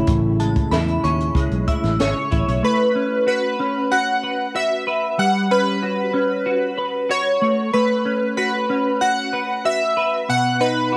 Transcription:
0.00 2.27 C#3 medium
0.00 0.39 G#3 medium
0.00 2.27 A3 medium
0.00 1.03 C#4 medium
0.00 2.28 C#4 medium
0.00 0.72 E4 medium
0.00 2.29 E4 medium
0.07 0.59 A1 medium
0.07 2.63 A2 medium
0.07 kick loud
0.07 closed hi-hat medium
0.40 1.34 G#3 soft
0.40 0.55 A5 medium
0.40 closed hi-hat medium
0.56 kick medium
0.56 closed hi-hat soft
0.71 0.97 E2 medium
0.71 1.67 E4 medium
0.71 1.02 B5 medium
0.71 snare medium
0.71 closed hi-hat medium
0.88 closed hi-hat soft
1.03 1.29 D#2 medium
1.03 1.99 C#4 medium
1.03 1.19 C#6 medium
1.03 closed hi-hat medium
1.20 closed hi-hat soft
1.35 1.48 C#2 medium
1.35 2.70 G#3 medium
1.35 kick medium
1.35 closed hi-hat medium
1.51 1.65 B1 medium
1.51 closed hi-hat soft
1.68 2.31 E4 medium
1.68 2.13 E6 medium
1.68 kick medium
1.68 closed hi-hat medium
1.83 1.97 A1 medium
1.83 snare soft
1.83 closed hi-hat soft
1.99 2.13 G#1 medium
1.99 2.95 C#4 medium
1.99 2.66 C#5 medium
1.99 snare loud
1.99 closed hi-hat medium
2.31 2.45 A1 medium
2.31 3.30 E4 medium
2.31 kick medium
2.31 closed hi-hat medium
2.48 2.61 B1 medium
2.48 closed hi-hat soft
2.63 5.18 A3 medium
2.63 3.27 B4 medium
2.95 3.59 C#4 medium
3.27 3.91 F#4 medium
3.27 3.93 B4 medium
3.60 5.51 C#4 medium
3.91 4.54 F#4 medium
3.91 4.57 F#5 loud
4.23 4.87 B4 medium
4.55 5.82 F#4 medium
4.55 5.21 E5 loud
4.87 5.54 B4 medium
5.19 7.41 G3 medium
5.19 5.52 F#5 loud
5.51 6.13 C#4 medium
5.51 7.15 B4 medium
5.83 6.46 F#4 medium
6.14 8.05 C#4 medium
6.46 7.09 F#4 medium
6.78 7.77 B4 medium
7.09 8.37 F#4 medium
7.09 7.76 C#5 loud
7.41 7.73 A3 medium
7.73 10.32 A3 medium
7.73 8.33 B4 loud
8.05 8.69 C#4 medium
8.37 9.01 F#4 medium
8.37 9.03 B4 medium
8.70 10.63 C#4 medium
9.01 9.64 F#4 medium
9.01 9.67 F#5 loud
9.33 9.96 B4 medium
9.65 10.60 F#4 medium
9.65 10.31 E5 loud
9.97 10.92 B4 medium
10.29 10.97 B2 medium
10.29 10.62 F#5 loud
10.60 10.97 D#4 medium
10.60 10.97 B4 medium
10.92 10.97 F#4 medium

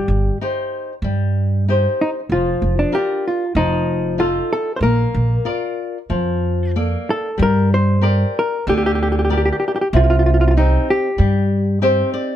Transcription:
0.00 0.39 G3 soft
0.00 0.37 G4 medium
0.08 0.28 G1 medium
0.41 0.92 D#4 soft
0.41 0.92 G4 soft
0.41 0.92 C5 soft
1.02 1.85 G2 medium
1.02 1.65 G3 medium
1.68 2.18 D#4 soft
1.68 2.19 G4 soft
1.68 2.19 C5 medium
2.01 2.09 D#4 medium
2.29 2.51 F1 medium
2.29 2.92 F3 medium
2.29 2.79 F4 medium
2.62 2.82 F1 medium
2.79 2.94 D4 medium
2.92 3.43 D4 soft
2.92 3.43 F4 soft
2.92 3.24 G4 medium
2.92 3.43 A#4 soft
3.28 3.55 F4 medium
3.55 4.38 F1 medium
3.55 4.18 F3 medium
3.55 4.16 D#4 medium
4.18 4.69 D#4 soft
4.18 4.70 F4 soft
4.18 4.50 F4 medium
4.18 4.70 A4 medium
4.53 4.75 A4 medium
4.76 4.82 C5 medium
4.81 5.03 A#1 medium
4.81 5.45 A#3 medium
4.81 6.71 A#4 medium
5.14 5.35 A#1 medium
5.45 5.97 F4 soft
5.45 5.97 A#4 soft
5.45 5.97 D5 soft
6.10 6.94 F2 medium
6.10 6.73 F3 medium
6.76 7.27 A#3 soft
6.76 7.27 A4 soft
6.76 7.28 D5 soft
7.10 7.39 A4 medium
7.38 8.22 G2 medium
7.38 8.01 G3 medium
7.43 7.72 A#4 medium
7.74 8.33 C5 medium
8.01 8.53 G4 soft
8.01 8.54 A#4 soft
8.01 8.54 D5 medium
8.39 8.67 A#4 medium
8.67 9.49 D2 medium
8.67 9.29 D3 medium
8.67 8.76 G4 medium
8.78 8.84 G4 medium
8.86 8.92 G4 medium
8.95 9.00 G4 medium
9.03 9.08 G4 medium
9.12 9.16 G4 medium
9.19 9.23 G4 medium
9.25 9.29 G4 soft
9.30 9.81 G4 soft
9.30 9.36 G4 soft
9.30 9.81 A#4 soft
9.30 9.81 D5 soft
9.38 9.43 G4 medium
9.46 9.51 G4 medium
9.53 9.58 G4 soft
9.60 9.66 G4 medium
9.68 9.73 G4 medium
9.76 9.80 G4 medium
9.81 9.87 G4 medium
9.93 10.75 C2 medium
9.93 10.55 C3 medium
9.93 10.02 F4 medium
10.04 10.09 F4 medium
10.10 10.17 F4 medium
10.19 10.25 F4 medium
10.26 10.32 F4 medium
10.34 10.40 F4 medium
10.41 10.47 F4 medium
10.48 10.50 F4 medium
10.48 10.57 F4 medium
10.57 11.07 C4 soft
10.57 11.07 D#4 soft
10.57 10.87 D#4 medium
10.57 11.07 G4 medium
10.90 11.79 G4 medium
11.18 12.00 G2 medium
11.18 11.79 G3 medium
11.82 12.32 C4 soft
11.82 12.32 D#4 soft
11.82 12.32 G4 medium
11.82 12.12 C5 medium
12.14 12.36 D5 medium

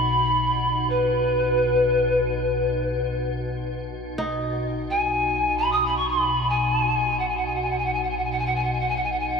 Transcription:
0.00 3.74 B1 medium
0.00 3.74 B2 medium
0.00 0.91 B5 medium
0.89 3.32 B4 medium
3.75 9.39 B1 medium
3.75 9.39 B2 medium
4.18 9.39 D#4 medium
4.90 5.59 G#5 medium
5.58 5.73 B5 medium
5.72 5.87 D#6 medium
5.85 5.98 B5 medium
5.97 6.10 C#6 medium
6.08 6.51 B5 medium
6.49 7.21 G#5 medium
7.19 7.30 F#5 soft
7.28 7.38 G#5 soft
7.37 7.47 F#5 soft
7.46 7.56 G#5 medium
7.55 7.63 F#5 medium
7.62 7.71 G#5 medium
7.70 7.79 F#5 medium
7.78 7.87 G#5 medium
7.85 7.94 F#5 medium
7.93 8.05 G#5 medium
8.03 8.11 F#5 medium
8.10 8.19 G#5 medium
8.17 8.25 F#5 medium
8.24 8.33 G#5 soft
8.31 8.40 F#5 medium
8.39 8.47 G#5 medium
8.46 8.57 F#5 medium
8.55 8.65 G#5 soft
8.63 8.74 F#5 soft
8.72 8.81 G#5 medium
8.80 8.90 F#5 medium
8.88 8.97 G#5 medium
8.96 9.05 F#5 medium
9.03 9.13 G#5 medium
9.12 9.21 F#5 soft
9.19 9.30 G#5 medium
9.29 9.39 F#5 medium

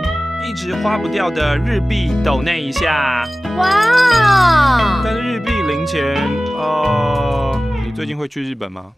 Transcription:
0.03 1.01 E2 medium
0.03 1.34 E2 medium
0.03 2.04 E5 medium
0.72 1.05 E3 soft
0.72 1.05 G#3 medium
0.72 1.06 B3 medium
0.72 0.93 D#4 medium
0.72 1.04 E4 medium
0.72 0.99 F#4 medium
0.72 2.76 B4 medium
0.93 2.75 E4 medium
0.99 2.75 G#4 medium
1.06 1.40 B3 soft
1.06 1.39 E4 medium
1.40 2.37 B1 medium
1.40 2.69 B2 medium
2.08 2.41 E3 medium
2.08 2.41 G#3 medium
2.08 2.42 B3 medium
2.08 2.40 E4 medium
2.42 2.76 B3 soft
2.42 2.75 E4 medium
2.76 4.05 E2 medium
2.76 3.74 E2 medium
2.76 4.11 D#5 medium
3.44 4.09 E3 medium
3.44 4.09 G#3 medium
3.44 4.10 B3 medium
3.44 8.15 E4 medium
3.44 4.10 E4 medium
3.44 8.15 G#4 medium
3.44 8.15 B4 medium
4.11 5.10 B1 medium
4.11 5.42 B2 medium
4.11 4.61 E5 medium
4.61 4.78 D#5 medium
4.79 5.45 E3 medium
4.79 5.45 G#3 medium
4.79 5.46 B3 medium
4.79 5.46 E4 medium
4.79 5.46 E5 loud
5.47 6.78 E2 medium
5.47 6.46 E2 medium
5.47 6.18 C#5 medium
6.16 6.81 E3 medium
6.16 6.82 G#3 medium
6.16 6.82 B3 medium
6.16 6.82 E4 medium
6.16 6.82 B4 medium
6.83 7.82 B1 medium
6.83 7.49 G#2 medium
6.83 7.82 B4 medium
7.53 8.15 A2 medium

